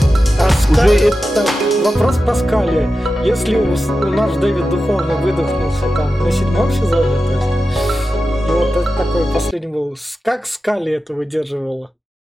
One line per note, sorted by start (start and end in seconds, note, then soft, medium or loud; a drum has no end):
0.00 0.16 G#3 medium
0.00 0.16 C#4 medium
0.00 0.16 D#4 medium
0.00 7.74 F#4 medium
0.00 0.16 F#4 medium
0.00 1.96 G#4 medium
0.00 0.16 G#4 medium
0.00 7.76 B4 medium
0.00 0.16 C#5 loud
0.00 7.76 D#5 medium
0.00 1.96 G#5 medium
0.00 kick loud
0.00 closed hi-hat loud
0.15 closed hi-hat soft
0.15 tambourine soft
0.15 high woodblock medium
0.26 0.36 G#1 medium
0.26 open hi-hat loud
0.39 0.95 G#1 medium
0.39 0.72 G#3 medium
0.39 0.72 C#4 medium
0.39 0.72 D#4 medium
0.39 0.72 F#4 medium
0.39 0.72 G#4 medium
0.39 0.72 C#5 medium
0.39 closed hi-hat soft
0.39 tambourine medium
0.50 kick loud
0.50 clap loud
0.50 closed hi-hat medium
0.50 tambourine medium
0.64 closed hi-hat soft
0.64 tambourine soft
0.74 0.95 G#3 medium
0.74 0.95 C#4 medium
0.74 0.95 D#4 medium
0.74 0.95 F#4 medium
0.74 0.95 G#4 medium
0.74 0.95 C#5 loud
0.74 kick medium
0.74 open hi-hat medium
0.87 1.03 C#5 medium
0.87 closed hi-hat soft
0.87 tambourine medium
0.98 closed hi-hat medium
0.98 tambourine medium
1.12 closed hi-hat soft
1.12 tambourine soft
1.12 high woodblock medium
1.23 1.57 G#3 medium
1.23 1.57 C#4 medium
1.23 1.57 D#4 medium
1.23 1.57 F#4 medium
1.23 1.57 G#4 medium
1.23 1.57 C#5 loud
1.23 open hi-hat loud
1.35 closed hi-hat soft
1.35 tambourine medium
1.47 clap loud
1.47 closed hi-hat loud
1.47 tambourine medium
1.60 1.80 G#3 medium
1.60 1.80 C#4 medium
1.60 1.80 D#4 medium
1.60 1.80 F#4 medium
1.60 1.80 G#4 medium
1.60 1.95 G#4 medium
1.60 1.80 C#5 loud
1.60 closed hi-hat soft
1.60 tambourine soft
1.71 open hi-hat medium
1.84 closed hi-hat soft
1.84 tambourine medium
1.95 3.62 B1 medium
1.95 2.09 B2 medium
1.95 2.09 B3 medium
1.95 2.09 D#4 medium
1.95 2.09 F#4 medium
1.95 2.09 B4 medium
1.95 9.51 C#5 medium
1.95 2.09 D#5 medium
1.95 9.51 C#6 medium
1.95 sub drop medium
2.09 high woodblock medium
2.33 2.65 B2 medium
2.33 2.65 B3 medium
2.33 2.65 D#4 medium
2.33 2.65 F#4 medium
2.33 2.65 B4 medium
2.33 2.65 D#5 medium
2.68 2.88 B2 medium
2.68 2.88 B3 medium
2.68 2.88 D#4 medium
2.68 2.88 F#4 medium
2.68 2.88 B4 medium
2.68 2.88 D#5 loud
3.06 3.12 B4 medium
3.06 high woodblock medium
3.16 3.51 B2 medium
3.16 3.51 B3 medium
3.16 3.51 D#4 medium
3.16 3.51 F#4 medium
3.16 3.51 B4 medium
3.16 3.25 B4 medium
3.16 3.51 D#5 medium
3.41 3.49 F#4 medium
3.54 3.74 C#3 medium
3.54 3.74 C#4 medium
3.54 3.74 E4 medium
3.54 3.61 F#4 medium
3.54 3.74 G#4 medium
3.54 3.74 B4 medium
3.54 3.74 C#5 medium
3.65 5.56 C#2 medium
3.89 4.03 C#3 medium
3.89 4.03 C#4 medium
3.89 4.03 E4 medium
3.89 4.03 G#4 medium
3.89 4.03 B4 medium
3.89 4.03 C#5 loud
4.02 high woodblock medium
4.13 4.61 E4 medium
4.27 4.59 C#3 medium
4.27 4.59 C#4 medium
4.27 4.59 E4 medium
4.27 4.59 G#4 medium
4.27 4.59 B4 medium
4.27 4.59 C#5 medium
4.61 4.82 C#3 medium
4.61 4.82 C#4 medium
4.61 4.82 E4 medium
4.61 4.82 G#4 medium
4.61 4.82 B4 medium
4.61 4.82 C#5 loud
4.99 high woodblock medium
5.10 5.44 C#3 medium
5.10 5.44 C#4 medium
5.10 5.44 E4 medium
5.10 5.44 G#4 medium
5.10 5.44 B4 medium
5.10 5.44 C#5 medium
5.48 5.67 F#3 medium
5.48 5.67 B3 medium
5.48 5.67 C#4 medium
5.48 5.67 F#4 medium
5.48 5.67 B4 medium
5.48 5.67 C#5 medium
5.58 7.74 F#1 medium
5.82 5.96 F#3 medium
5.82 5.96 B3 medium
5.82 5.96 C#4 medium
5.82 5.96 F#4 medium
5.82 5.96 B4 medium
5.82 5.96 C#5 loud
5.96 high woodblock medium
6.20 6.52 F#3 medium
6.20 6.52 B3 medium
6.20 6.52 C#4 medium
6.20 6.52 F#4 medium
6.20 6.52 B4 medium
6.20 6.52 C#5 medium
6.55 6.76 F#3 medium
6.55 6.76 B3 medium
6.55 6.76 C#4 medium
6.55 6.76 F#4 medium
6.55 6.76 B4 medium
6.55 6.76 C#5 medium
6.93 6.99 B4 medium
6.93 high woodblock medium
7.03 7.38 F#3 medium
7.03 7.38 B3 medium
7.03 7.38 C#4 medium
7.03 7.38 F#4 medium
7.03 7.12 B4 medium
7.03 7.38 B4 medium
7.03 7.38 C#5 loud
7.41 7.61 F#3 medium
7.41 7.61 B3 medium
7.41 7.61 C#4 medium
7.41 7.61 F#4 medium
7.41 7.61 B4 medium
7.41 7.61 C#5 medium
7.76 9.51 G#1 medium
7.76 7.90 G#3 medium
7.76 7.90 C#4 medium
7.76 7.90 D#4 medium
7.76 9.51 F#4 medium
7.76 7.90 F#4 medium
7.76 7.90 G#4 medium
7.76 7.90 C#5 medium
7.89 high woodblock medium
8.13 8.46 G#3 medium
8.13 8.46 C#4 medium
8.13 8.46 D#4 medium
8.13 8.46 F#4 medium
8.13 8.46 G#4 medium
8.13 8.46 C#5 medium
8.48 8.69 G#3 medium
8.48 8.69 C#4 medium
8.48 8.69 D#4 medium
8.48 8.69 F#4 medium
8.48 8.69 G#4 medium
8.48 8.69 C#5 loud
8.62 9.51 B4 medium
8.62 8.77 C#5 medium
8.62 9.51 D#5 medium
8.86 high woodblock medium
8.97 9.31 G#3 medium
8.97 9.31 C#4 medium
8.97 9.31 D#4 medium
8.97 9.31 F#4 medium
8.97 9.31 G#4 medium
8.97 9.31 C#5 medium
9.35 9.51 G#3 medium
9.35 9.51 C#4 medium
9.35 9.51 D#4 medium
9.35 9.51 F#4 medium
9.35 9.51 G#4 medium
9.35 9.51 C#5 medium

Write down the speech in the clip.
А Уже... Так, вопрос по скале. Если у, у наш Дэвид Духовный выдохнулся там на седьмом сезоне, то есть, и вот такой последний был, как скали это выдерживала?